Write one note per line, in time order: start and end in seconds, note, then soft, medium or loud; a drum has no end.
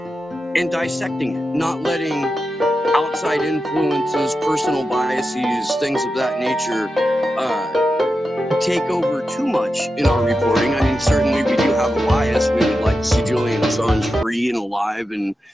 0.00 1.85 F3 medium
0.00 1.07 A4 soft
0.05 0.55 F4 soft
0.30 1.82 C4 soft
0.56 1.33 F4 soft
0.82 1.85 C3 soft
1.08 1.58 A4 soft
1.34 1.83 F4 soft
1.59 1.82 A4 soft
1.85 5.92 D3 medium
1.85 3.89 G3 medium
1.85 3.89 A#3 medium
1.85 2.36 G4 loud
1.85 2.21 G4 medium
1.85 3.89 G4 medium
2.11 3.14 A#4 medium
2.23 2.63 G4 loud
2.37 2.87 G4 medium
2.60 2.83 A#4 loud
2.60 3.65 D5 medium
2.85 3.38 G4 medium
2.85 3.26 A#4 loud
3.14 3.91 G5 medium
3.25 3.39 A4 loud
3.38 3.78 G4 loud
3.38 3.91 G4 medium
3.65 3.90 A#4 medium
3.76 4.17 F#4 loud
3.91 5.94 F#3 medium
3.91 5.94 A3 medium
3.91 5.94 F#4 medium
3.91 4.41 A4 loud
4.14 4.68 A4 loud
4.14 5.18 D5 medium
4.42 4.91 A4 medium
4.64 4.89 F#4 medium
4.64 5.70 F#5 medium
4.91 5.65 F#4 medium
4.91 5.42 A4 medium
5.18 5.95 A5 medium
5.44 5.95 A4 medium
5.69 5.95 D5 medium
5.94 7.98 D#3 medium
5.94 7.98 G3 medium
5.94 7.98 A#3 medium
5.94 7.00 G4 medium
5.94 7.98 G4 loud
5.94 6.45 A#4 medium
6.21 7.23 D#5 medium
6.46 6.96 A#4 medium
6.72 7.74 G5 medium
6.96 7.48 A#4 medium
6.96 7.45 C5 loud
7.23 8.00 A#5 loud
7.49 7.99 A#4 medium
7.75 7.98 A#4 loud
7.75 8.00 D#5 medium
7.99 10.03 C3 medium
7.99 10.03 F3 medium
7.99 10.02 A3 medium
7.99 10.02 F4 medium
7.99 8.39 A4 loud
7.99 8.50 C5 loud
8.25 9.28 F5 medium
8.37 8.51 G4 medium
8.50 9.75 A4 loud
8.50 9.01 C5 medium
8.77 9.79 A5 medium
9.03 9.53 C5 medium
9.28 10.05 C6 medium
9.54 10.05 C5 medium
9.79 10.04 F5 medium
10.03 11.03 G1 loud
10.03 10.29 G2 medium
10.03 10.30 D3 medium
10.03 12.08 D3 medium
10.03 10.28 G3 medium
10.03 12.08 G3 medium
10.03 10.39 A#3 medium
10.03 10.29 A#3 medium
10.03 12.08 A#3 medium
10.03 10.29 D4 medium
10.03 12.08 G4 medium
10.03 10.40 A#4 loud
10.03 10.30 A#4 loud
10.03 10.55 D5 loud
10.03 kick loud
10.03 closed hi-hat medium
10.03 tambourine medium
10.18 closed hi-hat soft
10.29 10.54 G3 medium
10.29 10.55 A#3 medium
10.29 10.55 D4 medium
10.29 10.55 A#4 medium
10.29 11.33 G5 medium
10.29 closed hi-hat medium
10.29 tambourine soft
10.42 10.78 A#3 medium
10.42 10.78 A#4 loud
10.42 closed hi-hat soft
10.55 10.81 G2 medium
10.55 10.81 D3 medium
10.55 10.80 G3 medium
10.55 10.81 A#3 medium
10.55 10.81 D4 loud
10.55 10.82 A#4 medium
10.55 11.06 D5 medium
10.55 snare loud
10.55 clap loud
10.55 closed hi-hat loud
10.55 tambourine medium
10.69 closed hi-hat soft
10.80 11.20 G3 medium
10.80 11.20 A#3 medium
10.80 11.05 D4 medium
10.80 11.19 D4 medium
10.80 11.19 A#4 medium
10.80 11.05 D5 loud
10.80 11.32 A#5 medium
10.80 kick medium
10.80 closed hi-hat medium
10.80 tambourine medium
11.07 12.06 D2 loud
11.07 11.42 D4 medium
11.07 11.42 D5 loud
11.07 11.57 D5 medium
11.07 kick loud
11.07 closed hi-hat loud
11.07 tambourine soft
11.20 11.31 G3 soft
11.20 11.32 A#3 soft
11.20 11.32 D4 medium
11.20 11.33 A#4 medium
11.20 closed hi-hat soft
11.32 11.45 G3 medium
11.32 11.45 A#3 medium
11.32 11.45 D4 medium
11.32 11.44 A#4 medium
11.32 12.09 C6 medium
11.32 closed hi-hat medium
11.32 tambourine medium
11.45 11.57 G3 soft
11.45 11.57 A#3 soft
11.45 11.56 C4 medium
11.45 11.57 D4 medium
11.45 11.57 A#4 medium
11.45 11.59 C5 loud
11.45 snare soft
11.57 11.83 G2 medium
11.57 11.84 D3 medium
11.57 11.81 G3 medium
11.57 11.93 A#3 medium
11.57 11.82 A#3 medium
11.57 11.83 D4 medium
11.57 11.97 A#4 loud
11.57 11.84 A#4 medium
11.57 12.08 D5 medium
11.57 snare loud
11.57 clap loud
11.57 closed hi-hat loud
11.57 tambourine loud
11.83 11.96 G3 medium
11.83 11.95 A#3 medium
11.83 11.95 D4 medium
11.83 11.94 A#4 medium
11.83 12.09 G5 medium
11.83 closed hi-hat medium
11.83 tambourine medium
11.95 12.09 G3 medium
11.95 12.32 A3 medium
11.95 12.09 A#3 medium
11.95 12.08 D4 medium
11.95 12.36 A4 loud
11.95 12.09 A#4 medium
11.95 snare soft
12.08 13.08 D2 loud
12.08 12.34 D3 medium
12.08 12.33 A3 medium
12.08 12.34 D4 medium
12.08 12.34 F#4 medium
12.08 12.35 A4 medium
12.08 12.59 D5 loud
12.08 kick loud
12.08 closed hi-hat medium
12.08 tambourine medium
12.23 closed hi-hat soft
12.34 12.59 A3 medium
12.34 12.82 C4 medium
12.34 12.60 D4 medium
12.34 12.60 F#4 medium
12.34 12.60 A4 medium
12.34 12.83 C5 loud
12.34 13.37 F#5 medium
12.34 closed hi-hat medium
12.34 tambourine soft
12.60 12.86 D3 medium
12.60 12.85 A3 medium
12.60 12.85 D4 medium
12.60 12.86 F#4 medium
12.60 12.86 A4 loud
12.60 13.10 D5 medium
12.60 snare loud
12.60 closed hi-hat medium
12.60 tambourine loud
12.73 closed hi-hat soft
12.86 12.99 A3 medium
12.86 13.10 A3 medium
12.86 12.99 D4 medium
12.86 12.99 F#4 medium
12.86 13.10 A4 medium
12.86 12.98 A4 medium
12.86 13.88 A5 medium
12.86 kick medium
12.86 closed hi-hat medium
12.86 tambourine medium
12.99 13.25 D4 soft
12.99 13.24 F#4 soft
12.99 13.23 A4 medium
12.99 closed hi-hat soft
13.11 14.10 A1 loud
13.11 13.84 A3 medium
13.11 13.84 A4 medium
13.11 13.61 D5 medium
13.11 kick loud
13.11 closed hi-hat medium
13.11 tambourine soft
13.25 13.36 D4 soft
13.25 13.37 F#4 medium
13.25 13.37 A4 medium
13.37 13.62 A3 medium
13.37 13.62 D4 medium
13.37 13.62 F#4 medium
13.37 13.63 A4 medium
13.37 14.14 C6 medium
13.37 closed hi-hat medium
13.37 tambourine medium
13.50 snare soft
13.62 13.88 D3 medium
13.62 13.87 A3 medium
13.62 13.89 D4 medium
13.62 13.89 F#4 loud
13.62 13.89 A4 medium
13.62 14.13 D5 medium
13.62 snare loud
13.62 closed hi-hat medium
13.62 tambourine loud
13.76 closed hi-hat soft
13.88 14.01 A3 medium
13.88 14.02 D4 medium
13.88 14.02 F#4 medium
13.88 14.00 A4 medium
13.88 14.14 F#5 medium
13.88 kick medium
13.88 closed hi-hat medium
13.88 tambourine medium
14.01 14.15 D4 medium
14.01 14.15 F#4 medium
14.01 14.14 A4 medium
14.01 snare soft
14.13 14.23 D#2 loud
14.13 14.23 D#3 medium
14.13 14.23 G3 medium
14.13 14.23 A#3 medium
14.13 14.23 D#4 loud
14.13 14.23 G4 loud
14.13 14.23 D#5 loud